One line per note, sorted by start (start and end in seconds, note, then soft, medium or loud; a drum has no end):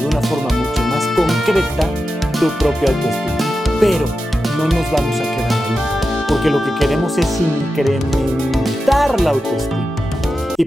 0.00 0.38 A#2 medium
0.00 1.81 F3 medium
0.00 0.37 A3 medium
0.00 2.08 A3 medium
0.00 0.38 D4 medium
0.00 0.38 F4 medium
0.00 5.99 F4 medium
0.00 0.38 A4 medium
0.00 1.79 A4 medium
0.00 5.99 D5 medium
0.00 8.09 A5 medium
0.11 0.31 A#2 loud
0.11 kick medium
0.11 closed hi-hat soft
0.23 0.76 F4 medium
0.23 0.49 F4 medium
0.23 0.48 F5 medium
0.23 snare loud
0.23 tambourine medium
0.38 closed hi-hat medium
0.50 0.69 A#1 loud
0.50 1.02 D4 medium
0.50 0.75 A4 medium
0.50 0.74 A5 medium
0.50 kick medium
0.50 closed hi-hat medium
0.64 closed hi-hat medium
0.76 1.43 A#2 medium
0.76 0.96 A#2 loud
0.76 1.43 A3 medium
0.76 1.43 D4 medium
0.76 1.28 F4 medium
0.76 1.43 F4 medium
0.76 1.43 A4 medium
0.76 1.31 A4 loud
0.76 1.25 A5 medium
0.76 kick loud
0.76 closed hi-hat loud
0.91 closed hi-hat medium
1.02 1.55 D4 medium
1.02 closed hi-hat medium
1.17 1.26 A#1 medium
1.17 closed hi-hat medium
1.28 1.40 A#2 loud
1.28 2.34 F4 medium
1.28 1.56 A#4 loud
1.28 1.54 A#5 medium
1.28 snare loud
1.28 tambourine medium
1.43 closed hi-hat soft
1.55 1.66 C2 medium
1.55 2.60 D4 medium
1.55 1.68 A#4 loud
1.55 1.67 A#5 medium
1.55 open hi-hat medium
1.70 1.78 C#2 medium
1.70 closed hi-hat soft
1.81 2.01 D2 loud
1.81 2.48 F3 medium
1.81 3.65 F3 medium
1.81 2.48 A3 medium
1.81 2.48 D4 medium
1.81 2.48 F4 medium
1.81 3.64 A4 medium
1.81 2.49 A4 medium
1.81 kick loud
1.81 closed hi-hat medium
1.96 closed hi-hat medium
2.08 4.18 A3 medium
2.08 closed hi-hat medium
2.22 2.42 D3 loud
2.22 kick medium
2.22 closed hi-hat soft
2.34 2.59 D4 medium
2.34 2.86 F4 medium
2.34 2.59 D5 medium
2.34 snare loud
2.34 tambourine medium
2.49 closed hi-hat medium
2.60 2.80 D2 loud
2.60 3.13 D4 medium
2.60 2.85 F4 medium
2.60 2.85 F5 medium
2.60 kick loud
2.60 closed hi-hat medium
2.75 closed hi-hat medium
2.86 3.07 D3 loud
2.86 3.53 F3 medium
2.86 3.54 A3 medium
2.86 3.54 D4 medium
2.86 3.39 F4 medium
2.86 3.54 F4 medium
2.86 3.36 F4 loud
2.86 3.54 G4 medium
2.86 3.36 F5 medium
2.86 kick loud
2.86 closed hi-hat loud
3.01 closed hi-hat medium
3.13 4.71 D4 medium
3.13 closed hi-hat medium
3.27 3.36 D2 loud
3.27 closed hi-hat medium
3.39 3.50 D3 loud
3.39 4.44 F4 medium
3.39 3.65 A4 loud
3.39 3.64 A5 medium
3.39 snare loud
3.39 tambourine medium
3.54 closed hi-hat soft
3.65 3.76 A#1 loud
3.65 4.50 A#2 medium
3.65 3.91 F3 medium
3.65 4.50 A3 medium
3.65 4.50 D4 medium
3.65 4.50 F4 medium
3.65 6.00 A4 medium
3.65 4.51 A4 medium
3.65 3.91 A4 medium
3.65 3.90 A5 medium
3.65 kick loud
3.65 open hi-hat medium
3.80 3.89 A1 medium
3.80 closed hi-hat soft
3.92 4.12 A#1 loud
3.92 6.02 F3 medium
3.92 closed hi-hat medium
4.06 closed hi-hat medium
4.18 6.53 A3 medium
4.18 closed hi-hat medium
4.33 4.52 A#2 loud
4.33 kick medium
4.33 closed hi-hat soft
4.44 4.70 D4 medium
4.44 4.96 F4 medium
4.44 4.69 D5 medium
4.44 snare loud
4.44 tambourine medium
4.59 closed hi-hat medium
4.71 4.91 A#1 loud
4.71 5.22 D4 medium
4.71 4.96 F4 medium
4.71 4.95 F5 medium
4.71 kick loud
4.71 closed hi-hat medium
4.86 closed hi-hat medium
4.96 5.64 A#2 medium
4.96 5.17 A#2 loud
4.96 5.64 A3 medium
4.96 5.64 D4 medium
4.96 5.64 F4 medium
4.96 5.49 F4 medium
4.96 5.47 F4 loud
4.96 5.04 G4 medium
4.96 5.46 F5 medium
4.96 kick loud
4.96 closed hi-hat loud
5.04 5.68 A4 medium
5.12 closed hi-hat medium
5.24 5.75 D4 medium
5.24 closed hi-hat medium
5.38 5.47 A#1 medium
5.38 closed hi-hat medium
5.49 5.61 A#2 loud
5.49 6.03 F4 medium
5.49 5.79 A4 loud
5.49 5.74 A5 medium
5.49 snare loud
5.49 tambourine medium
5.64 closed hi-hat soft
5.76 5.87 C2 loud
5.76 6.03 D4 medium
5.76 7.61 G4 loud
5.76 6.02 G5 medium
5.76 open hi-hat medium
5.90 5.99 G1 medium
5.90 closed hi-hat medium
6.02 6.21 A1 loud
6.02 6.20 A3 loud
6.02 6.21 C#4 loud
6.02 6.21 E4 loud
6.02 8.11 G4 medium
6.02 6.21 G4 loud
6.02 6.21 A4 loud
6.02 8.11 C#5 medium
6.02 8.11 E5 medium
6.02 kick loud
6.02 snare loud
6.02 crash medium
6.28 6.47 A1 loud
6.28 6.47 A3 loud
6.28 6.47 C#4 loud
6.28 6.47 E4 loud
6.28 6.47 G4 loud
6.28 6.47 A4 loud
6.28 kick loud
6.28 snare loud
6.81 7.00 A1 loud
6.81 6.99 A3 loud
6.81 7.00 C#4 loud
6.81 7.00 E4 loud
6.81 7.00 G4 loud
6.81 7.00 A4 loud
6.81 kick loud
6.81 snare loud
7.21 7.40 A1 loud
7.21 7.39 A3 loud
7.21 7.39 C#4 loud
7.21 7.40 E4 loud
7.21 7.40 G4 loud
7.21 7.40 A4 loud
7.21 kick loud
7.21 snare loud
7.21 crash medium
7.60 high tom medium
7.87 mid tom loud
8.01 floor tom loud
8.12 8.33 A1 loud
8.12 10.23 E3 medium
8.12 8.37 C#4 medium
8.12 8.38 E4 medium
8.12 8.38 G4 medium
8.12 10.21 G4 medium
8.12 8.38 A4 medium
8.12 10.21 C#5 medium
8.12 10.21 E5 medium
8.12 10.22 A5 medium
8.12 kick loud
8.12 closed hi-hat medium
8.27 closed hi-hat medium
8.39 9.17 C#4 medium
8.39 closed hi-hat medium
8.53 8.73 A2 loud
8.53 9.10 C#4 medium
8.53 9.11 E4 medium
8.53 9.11 G4 medium
8.53 9.11 A4 medium
8.53 kick medium
8.53 closed hi-hat soft
8.66 9.44 A3 medium
8.66 snare loud
8.80 closed hi-hat soft
8.92 9.12 A1 medium
8.92 9.70 G4 medium
8.92 kick medium
8.92 closed hi-hat medium
9.07 closed hi-hat medium
9.18 9.38 A2 loud
9.18 10.29 C#4 medium
9.18 kick medium
9.18 closed hi-hat loud
9.33 closed hi-hat medium
9.44 9.97 A3 medium
9.44 9.94 C#4 medium
9.44 9.94 E4 medium
9.44 9.94 G4 medium
9.44 9.94 A4 medium
9.44 closed hi-hat medium
9.59 9.68 A1 medium
9.59 closed hi-hat medium
9.71 9.82 A2 medium
9.71 10.29 G4 medium
9.71 high tom medium
9.97 10.08 A1 medium
9.97 10.55 A3 medium
9.97 mid tom medium
10.12 10.21 C#2 medium
10.12 floor tom medium
10.23 10.43 D2 loud
10.23 10.55 F3 medium
10.23 10.41 C4 medium
10.23 10.55 C4 medium
10.23 10.41 D4 medium
10.23 10.41 F4 medium
10.23 10.41 A4 medium
10.23 kick loud
10.23 closed hi-hat medium
10.38 closed hi-hat medium
10.49 10.55 C4 medium
10.49 10.55 D4 medium
10.49 10.55 F4 medium
10.49 10.55 A4 medium
10.49 closed hi-hat medium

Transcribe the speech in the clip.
de una forma mucho más concreta tu propia autoestima. Pero no nos vamos a quedar ahí, porque lo que queremos es incrementar la autoestima. Y